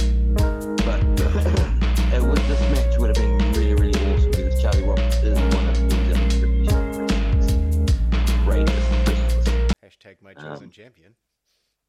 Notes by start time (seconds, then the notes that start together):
Already playing: A#1 G#3 D#4 A#4
0.36 G#3 D#4, kick, closed hi-hat, shaker
0.43 A#4
0.61 shaker
0.78 G#1, snare, closed hi-hat, shaker
1.01 kick
1.17 D#2, kick, closed hi-hat, shaker
1.41 shaker
1.57 A#1, kick, closed hi-hat, shaker
1.81 snare
1.96 snare, closed hi-hat, shaker
2.20 G#3 C#4 A#4, shaker
2.36 C#5, snare, open hi-hat, shaker
2.61 snare
2.75 closed hi-hat, shaker
2.99 shaker
3.14 A#4, closed hi-hat, shaker
3.40 snare
3.53 C2 G#4, closed hi-hat, shaker
3.77 kick, shaker
3.93 snare, closed hi-hat, shaker
4.17 kick
4.33 C5, kick, closed hi-hat, shaker
4.56 shaker
4.72 A#1 C#5, kick, closed hi-hat, shaker
4.97 snare
5.11 closed hi-hat, shaker
5.33 G#3 C#4, snare, shaker
5.41 A#4
5.51 snare, closed hi-hat, shaker
5.75 closed hi-hat
5.90 snare, closed hi-hat, shaker
6.13 snare, shaker
6.20 C5
6.30 closed hi-hat, shaker
6.67 G#3 C#4, kick, closed hi-hat, shaker
6.74 A#4
6.93 shaker
7.08 G#1, snare, closed hi-hat, shaker
7.33 kick
7.48 D#2, kick, closed hi-hat, shaker
7.72 shaker
7.87 A#1, kick, closed hi-hat, shaker
8.12 snare
8.27 snare, closed hi-hat, shaker
8.50 G#3 D#4 A#4, shaker
8.67 C5, snare, open hi-hat, shaker
8.91 snare
9.06 snare, closed hi-hat, shaker
9.29 closed hi-hat, shaker
9.46 A#4, snare, closed hi-hat, shaker
9.69 closed hi-hat